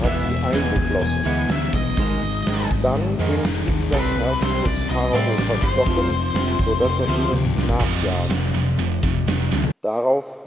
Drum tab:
CC |----------------|----------------|----------------|----------------|
HH |x-x-x-x-x-x-x-x-|x-x-x-x-x-x-x-x-|x-x-x-x-x-x-x-x-|x-x-x-x-x-x-----|
SD |----o-------o---|----o-------o-o-|----o-------o---|----o---------o-|
T1 |----------------|----------------|----------------|------------o---|
T2 |----------------|----------------|----------------|-------------o--|
FT |----------------|----------------|----------------|----------------|
BD |o-----o-------o-|o-----o-------o-|o-----o-------o-|o-----o--------o|

CC |x---------------|
HH |--x-x-x-x-x-x---|
SD |----o-------o-o-|
T1 |----------------|
T2 |----------------|
FT |---------------o|
BD |o---------o-----|